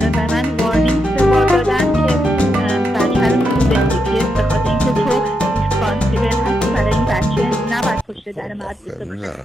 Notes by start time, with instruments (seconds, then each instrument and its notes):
Already playing: fingered electric bass D#2
0.13 grand piano A#3 A#4 A#5, high bongo, high conga, high timbale, maracas
0.29 grand piano D#3 D#4 D#5, high bongo, high conga, maracas
0.44 high conga, high timbale, maracas
0.58 grand piano A#3 A#4 A#5, high bongo, high conga, high timbale, maracas
0.73 fingered electric bass A#1, grand piano D#3 D#4 D#5, high timbale, maracas
0.88 high bongo, high conga, high timbale, maracas
1.04 grand piano G3 G4 G5, high bongo, high conga, maracas
1.18 fingered electric bass G#1, trombone G4, high bongo, low bongo, high conga, high timbale, maracas
1.33 grand piano D#4 D#5 D#6, high bongo, high conga, high timbale, maracas
1.48 trombone F4, high bongo, high conga, high timbale, maracas
1.64 grand piano G#3 G#4 G#5, trombone G4, high bongo, high conga, maracas
1.79 trombone D#4, high bongo, high conga, high timbale, maracas
1.94 fingered electric bass D#2, grand piano D#4 D#5 D#6, high conga, maracas
1.99 trombone D#4
2.08 trombone D4, high bongo, high conga, low conga, high timbale, maracas
2.24 grand piano G3 G4 G5, high bongo, high conga, low conga, maracas
2.38 fingered electric bass G2, trombone C4, high bongo, low bongo, high conga, high timbale, low timbale, maracas
2.54 trombone B3, grand piano D4 D5 D6, high bongo, high conga, high timbale, maracas
2.69 grand piano G3 G4 G5, high bongo, high conga, maracas
2.85 high bongo, high conga, high timbale, maracas
2.99 grand piano D4 D5 D6, high bongo, high conga, high timbale, maracas
3.10 high bongo
3.15 fingered electric bass B2, grand piano G3 G4 G5, high conga, maracas
3.20 high bongo
3.25 high conga
3.29 high bongo, high timbale, maracas
3.41 low bongo
3.45 grand piano B3 B4 B5, low timbale, maracas
3.51 low bongo
3.56 fingered electric bass C2, low conga
3.60 low bongo, maracas
3.65 low conga
3.71 low bongo
3.75 grand piano G4 G5 G6, low timbale, maracas
3.81 low bongo
3.86 low conga
3.90 cowbell, high conga, low agogo, maracas
4.05 grand piano G3 G4 G5, cowbell, high conga, maracas
4.20 grand piano A#3 A#4 C5, cowbell, high conga, low agogo, maracas
4.35 fingered electric bass G#1, grand piano C4 C5 D#5, cowbell, high conga, maracas
4.50 cowbell, high conga, low conga, low agogo, maracas
4.65 grand piano C4 C5 D#5, high conga, low conga, maracas
4.80 fingered electric bass D2, cowbell, high conga, low timbale, low agogo, maracas
4.95 grand piano G#3 G#4 G#5, cowbell, high conga, low agogo, maracas
5.10 grand piano G#3 G#4 G#5, cowbell, high conga, maracas
5.26 high conga, low agogo, maracas
5.40 grand piano C4 C5 D5, cowbell, high conga, low agogo, maracas
5.56 fingered electric bass G1, cowbell, low agogo, maracas
5.71 grand piano G3 G4 G5, cowbell, high conga, low agogo, maracas
5.86 grand piano B3 B4 D5, high conga, maracas
6.01 fingered electric bass C2, cowbell, high conga, low timbale, low agogo, maracas
6.16 grand piano A#3 A#4 C5, cowbell, high conga, low agogo, maracas
6.31 cowbell, high conga, low agogo, maracas
6.46 grand piano G3 G4 G5, cowbell, high conga, maracas
6.61 grand piano A#3 A#4 C5, cowbell, high conga, low agogo, maracas
6.76 fingered electric bass G#1, grand piano C4 C5 D#5, cowbell, high conga, maracas
6.91 cowbell, high conga, low conga, low agogo, maracas
7.06 grand piano C4 C5 D#5, high conga, low conga, maracas
7.21 fingered electric bass D2, cowbell, high conga, low agogo, maracas
7.36 grand piano G#3 G#4 G#5, cowbell, high conga, low agogo, maracas
7.51 grand piano G#3 G#4 G#5, cowbell, high conga, maracas
7.67 high conga, low agogo, maracas
7.82 grand piano C4 C5 D5, cowbell, high conga, low agogo, maracas
7.97 fingered electric bass G1, cowbell, low agogo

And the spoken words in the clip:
به من warning سه بار دادن که بچه رو میدیم به CPS به خاطر اینکه تو responsible هستی برای این بچه نباید پشت در مدرسه باشه.